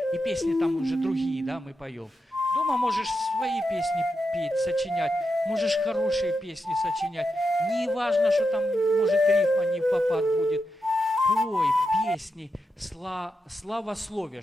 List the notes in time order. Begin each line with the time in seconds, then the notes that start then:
0.03 C5
0.42 E4
0.79 C4
2.32 C6
2.69 B5
3.05 A5
3.42 G5
3.62 E5
3.79 F5
4.15 E5
4.51 C5
4.87 F5
5.22 E5
5.58 D5
5.93 C5
6.65 A5
7.00 G5
7.16 E5
7.35 F5
7.69 E5
7.87 C5
8.04 D5
8.38 C5
8.74 A4
9.09 D5
9.44 C5
9.80 B4
10.14 A4
10.83 A5
11.18 C6
11.36 A5
11.53 B5
11.88 A5
12.05 F5